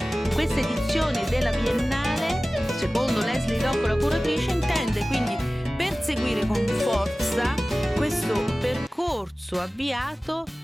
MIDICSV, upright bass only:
0, 0, Header, 1, 2, 480
1, 0, Start_track
1, 0, Key_signature, 3, "major"
1, 0, Tempo, 257290
1, 1427, Time_signature, 4, 2, 24, 8
1, 16555, End_track
2, 0, Start_track
2, 0, Title_t, "Upright bass"
2, 0, Program_c, 0, 32
2, 461, Note_on_c, 0, 28, 93
2, 1102, Note_off_c, 0, 28, 0
2, 1425, Note_on_c, 0, 33, 96
2, 2065, Note_off_c, 0, 33, 0
2, 2386, Note_on_c, 0, 28, 88
2, 3026, Note_off_c, 0, 28, 0
2, 3339, Note_on_c, 0, 33, 94
2, 3982, Note_off_c, 0, 33, 0
2, 4298, Note_on_c, 0, 28, 93
2, 4940, Note_off_c, 0, 28, 0
2, 5260, Note_on_c, 0, 33, 96
2, 5902, Note_off_c, 0, 33, 0
2, 6229, Note_on_c, 0, 28, 91
2, 6868, Note_off_c, 0, 28, 0
2, 7186, Note_on_c, 0, 28, 100
2, 7827, Note_off_c, 0, 28, 0
2, 8142, Note_on_c, 0, 35, 91
2, 8784, Note_off_c, 0, 35, 0
2, 9103, Note_on_c, 0, 33, 97
2, 9744, Note_off_c, 0, 33, 0
2, 10064, Note_on_c, 0, 28, 89
2, 10705, Note_off_c, 0, 28, 0
2, 11020, Note_on_c, 0, 38, 91
2, 11662, Note_off_c, 0, 38, 0
2, 11983, Note_on_c, 0, 33, 94
2, 12624, Note_off_c, 0, 33, 0
2, 12944, Note_on_c, 0, 38, 96
2, 13265, Note_off_c, 0, 38, 0
2, 13425, Note_on_c, 0, 38, 84
2, 13834, Note_off_c, 0, 38, 0
2, 13886, Note_on_c, 0, 37, 89
2, 14303, Note_off_c, 0, 37, 0
2, 14372, Note_on_c, 0, 35, 91
2, 14786, Note_off_c, 0, 35, 0
2, 14856, Note_on_c, 0, 33, 98
2, 15498, Note_off_c, 0, 33, 0
2, 15819, Note_on_c, 0, 28, 89
2, 16459, Note_off_c, 0, 28, 0
2, 16555, End_track
0, 0, End_of_file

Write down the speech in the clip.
questa edizione della Biennale, secondo Leslie Locco, la curatrice, intende quindi perseguire con forza questo percorso avviato